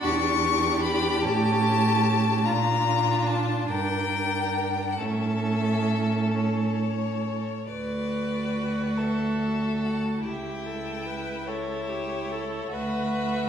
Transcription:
0.00 1.21 D4 medium
0.00 2.41 G4 medium
0.00 0.82 C#6 loud
0.05 1.25 E2 medium
0.82 1.23 B5 loud
1.22 2.45 A2 medium
1.22 2.42 C#4 medium
1.22 2.47 A5 loud
2.45 3.67 A#2 medium
2.45 4.96 D4 medium
2.45 3.66 F4 medium
2.45 3.28 A#5 loud
3.26 3.70 A5 medium
3.69 5.01 G2 medium
3.69 4.96 A#4 medium
3.69 4.94 G5 loud
4.92 5.02 F#5 soft
4.98 7.47 A2 medium
4.98 7.44 C#4 medium
4.98 7.43 A4 medium
4.98 6.34 E5 medium
6.35 7.65 C#5 medium
7.68 10.21 D2 medium
7.68 10.21 F#4 medium
7.68 8.99 B4 soft
7.68 9.00 D5 medium
8.98 10.22 A4 soft
8.98 9.86 E5 medium
9.84 10.06 F#5 medium
10.04 10.24 A5 medium
10.23 12.69 C#2 medium
10.23 11.44 E4 soft
10.23 10.67 G4 soft
10.23 11.49 G5 medium
10.66 11.08 A4 soft
11.06 11.49 B4 medium
11.45 12.69 E4 soft
11.45 11.90 A4 soft
11.45 12.72 C#5 medium
11.89 12.33 G4 soft
12.32 12.75 A4 medium
12.71 13.48 D2 medium
12.71 13.48 F#4 medium
12.71 13.48 B4 medium
12.71 13.48 E5 medium

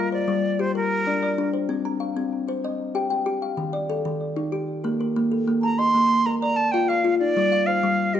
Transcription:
0.00 0.12 G3 medium
0.00 0.44 F5 medium
0.12 0.60 C5 medium
0.12 0.62 D5 medium
0.28 0.60 G3 medium
0.59 0.91 G4 medium
0.59 0.75 C5 medium
0.75 1.23 A#4 medium
0.75 1.50 A#4 medium
1.07 1.37 D4 medium
1.07 1.21 D5 medium
1.23 1.70 D5 medium
1.38 1.70 D4 medium
1.53 1.85 C5 medium
1.69 2.01 C4 medium
1.85 2.33 A#5 medium
2.00 2.48 F5 medium
2.17 2.48 C4 medium
2.48 2.80 C5 medium
2.64 3.12 D#5 medium
2.95 3.25 G4 medium
2.95 3.09 G5 medium
3.10 3.58 G5 medium
3.26 3.58 G4 medium
3.42 3.74 F5 medium
3.57 3.90 D#3 medium
3.73 4.21 D5 medium
3.90 4.37 A4 medium
4.05 4.37 D#3 medium
4.36 4.68 D#4 medium
4.52 5.00 G4 medium
4.84 5.15 A#3 medium
4.84 4.99 A#4 medium
5.01 5.48 A#4 medium
5.16 5.46 A#3 medium
5.32 5.63 A4 medium
5.47 5.79 A#3 medium
5.62 6.11 A5 medium
5.62 5.80 A#5 medium
5.78 6.26 D#5 medium
5.78 6.27 C6 medium
5.95 6.26 A#3 medium
6.26 6.58 A#4 medium
6.26 6.39 A#5 medium
6.39 6.90 D5 medium
6.39 6.58 A#5 medium
6.56 6.73 A5 medium
6.72 7.03 F4 medium
6.72 6.89 F5 medium
6.72 6.90 G5 medium
6.88 7.18 F5 medium
6.88 7.37 F5 medium
7.04 7.36 F4 medium
7.19 7.53 D#4 medium
7.19 7.68 D5 medium
7.37 7.68 G3 medium
7.52 8.00 F5 medium
7.66 8.16 C5 medium
7.66 8.15 F5 medium
7.83 8.15 G3 medium
8.14 8.20 G4 medium
8.14 8.20 D#5 medium

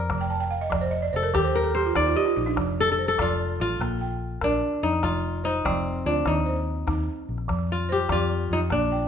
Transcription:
0.00 0.11 A#4 medium
0.00 1.22 A#4 medium
0.00 0.47 C5 medium
0.00 0.32 D5 medium
0.00 0.59 D5 loud
0.00 calabash click soft
0.10 0.69 F1 medium
0.10 0.52 F3 medium
0.10 calabash thump medium
0.10 calabash click medium
0.21 0.39 G5 medium
0.21 calabash click soft
0.30 0.50 A5 medium
0.40 0.60 G5 medium
0.50 0.70 F5 medium
0.61 0.81 D#5 medium
0.70 1.11 F1 medium
0.70 1.12 F3 medium
0.70 0.91 D5 medium
0.70 calabash thump medium
0.70 calabash click medium
0.81 1.01 C5 medium
0.81 calabash click soft
0.91 1.11 D#5 medium
1.02 1.22 D5 medium
1.13 1.33 F1 loud
1.13 1.61 A4 medium
1.13 1.32 C5 medium
1.23 1.42 A#4 medium
1.33 1.92 D#2 medium
1.33 1.75 D#3 medium
1.33 2.76 G4 medium
1.33 1.53 A4 medium
1.33 calabash thump medium
1.33 calabash click medium
1.44 1.63 C5 medium
1.55 1.74 A#4 medium
1.55 2.86 A#4 medium
1.64 1.84 A4 medium
1.64 calabash click soft
1.75 1.94 G4 medium
1.75 2.93 C5 medium
1.75 calabash click soft
1.85 2.05 F4 medium
1.95 2.14 D#2 medium
1.95 2.15 D#4 medium
1.95 2.22 D5 loud
1.95 calabash thump medium
1.95 calabash click medium
2.06 2.24 F4 medium
2.16 2.35 G4 medium
2.16 3.23 D#5 medium
2.25 2.45 F4 medium
2.25 calabash click soft
2.36 2.56 A#1 loud
2.36 2.56 D#4 medium
2.46 2.66 D4 medium
2.46 calabash click soft
2.57 3.16 F1 medium
2.57 2.98 F3 medium
2.57 calabash thump medium
2.57 calabash click medium
2.68 calabash click soft
2.80 2.91 A4 loud
2.92 3.08 A4 medium
2.98 3.60 C5 medium
3.08 4.40 A4 loud
3.08 calabash click soft
3.18 3.57 F1 loud
3.18 3.60 F3 medium
3.18 3.61 F4 medium
3.18 3.81 D5 medium
3.18 calabash thump medium
3.18 calabash click medium
3.60 3.79 A1 medium
3.60 4.01 F4 medium
3.60 5.03 F4 loud
3.79 4.38 A#1 medium
3.79 4.22 A#3 medium
3.79 calabash thump medium
3.79 calabash click medium
4.01 4.63 G5 medium
4.41 4.61 A#1 medium
4.41 4.89 D4 medium
4.41 4.83 A#4 medium
4.41 calabash thump medium
4.41 calabash click medium
4.52 calabash click soft
4.83 5.02 F2 medium
4.83 5.44 D#4 medium
4.93 calabash click soft
5.03 5.61 F1 medium
5.03 5.45 F3 medium
5.03 6.55 F4 medium
5.03 calabash thump medium
5.03 calabash click medium
5.14 calabash click soft
5.44 6.12 D#4 medium
5.44 6.06 C5 medium
5.55 calabash click soft
5.65 6.03 F1 medium
5.65 6.06 F3 medium
5.65 7.45 C4 medium
5.65 6.27 D5 medium
5.65 calabash thump medium
5.65 calabash click medium
6.06 6.25 D2 medium
6.06 6.33 D4 medium
6.06 6.47 F4 medium
6.26 6.84 D#2 medium
6.26 6.67 D#3 medium
6.26 7.90 D#4 medium
6.26 calabash thump medium
6.26 calabash click medium
6.46 7.08 C5 medium
6.87 7.07 D#2 medium
6.87 7.28 D#4 medium
6.87 calabash thump medium
6.87 calabash click medium
6.98 calabash click soft
7.29 7.48 A#1 medium
7.38 calabash click soft
7.48 8.07 F2 loud
7.48 7.90 F3 medium
7.48 calabash thump medium
7.48 calabash click medium
7.59 calabash click soft
7.72 8.12 F4 medium
7.89 9.07 G4 medium
7.89 8.51 C5 medium
7.99 calabash click soft
8.09 8.48 F2 loud
8.09 8.51 F3 medium
8.09 9.07 F4 loud
8.09 8.71 D5 medium
8.09 calabash thump medium
8.09 calabash click medium
8.51 8.70 F2 medium
8.51 8.59 D#4 medium
8.51 8.92 F4 medium
8.70 9.07 A#1 loud
8.70 9.07 A#3 medium
8.70 9.07 D4 medium
8.70 calabash thump medium
8.70 calabash click medium
8.92 9.07 G5 medium

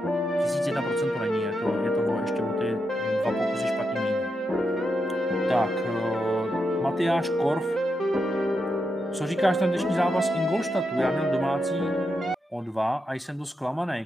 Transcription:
0.03 1.26 F3 medium
0.03 1.27 C4 soft
0.03 1.27 D4 medium
0.03 1.27 E4 medium
0.03 0.69 D5 loud
0.03 1.28 A5 medium
0.71 1.31 A#4 medium
1.29 1.50 A4 loud
1.52 2.39 A#4 loud
1.65 1.99 G3 medium
1.65 1.99 C4 medium
1.65 2.00 D4 medium
1.65 2.00 D#4 medium
1.65 2.00 A#4 medium
2.06 3.00 G3 medium
2.06 3.00 C4 medium
2.06 3.00 D4 medium
2.06 3.01 D#4 medium
2.06 3.01 A5 medium
2.39 2.85 A4 loud
2.89 3.25 C5 loud
3.23 4.49 G3 medium
3.23 4.49 A3 medium
3.23 3.31 D#5 medium
3.28 4.49 C4 medium
3.28 4.50 E4 medium
3.28 4.50 A4 medium
3.28 3.93 E5 loud
3.95 4.54 C5 loud
4.49 5.16 F#3 medium
4.49 5.17 C#4 medium
4.49 5.17 D#4 medium
4.49 5.17 F4 medium
4.49 4.58 G#4 medium
4.49 4.74 A#4 loud
4.58 5.21 A#4 medium
4.76 6.15 C5 loud
5.30 6.24 F#3 medium
5.30 6.24 C#4 medium
5.30 6.25 D#4 medium
5.30 6.25 F4 medium
5.30 6.25 A#4 medium
6.14 7.11 A4 loud
6.51 7.75 F3 medium
6.51 7.75 C4 medium
6.51 7.75 D4 medium
6.51 7.76 E4 medium
6.51 7.76 A5 medium
7.10 7.19 C5 medium
7.17 7.78 A#4 loud
7.76 7.98 C5 medium
8.00 9.16 G4 medium
8.14 8.48 G3 medium
8.14 8.48 C4 medium
8.14 8.48 D4 medium
8.14 8.49 D#4 medium
8.14 8.49 A#4 medium
8.54 9.48 G3 medium
8.54 9.48 C4 medium
8.54 9.49 D4 medium
8.54 9.49 D#4 medium
8.54 9.49 A4 medium
9.38 9.80 C5 loud
9.76 10.98 G3 medium
9.76 10.98 B3 medium
9.76 10.98 C4 medium
9.76 10.99 E4 medium
9.76 9.85 G#4 soft
9.76 11.03 E5 loud
9.85 11.02 A4 medium
10.98 11.65 F#3 medium
10.98 11.65 C#4 medium
10.98 11.66 D#4 medium
10.98 11.66 F4 medium
10.98 11.07 G#4 medium
10.98 11.42 D#5 loud
11.07 11.70 A#4 medium
11.40 12.21 C#5 medium
11.79 12.34 F3 medium
11.79 12.34 F#3 medium
11.79 12.34 C#4 medium
11.79 12.34 D#4 medium
11.79 12.34 A#4 medium
12.21 12.34 F#5 medium

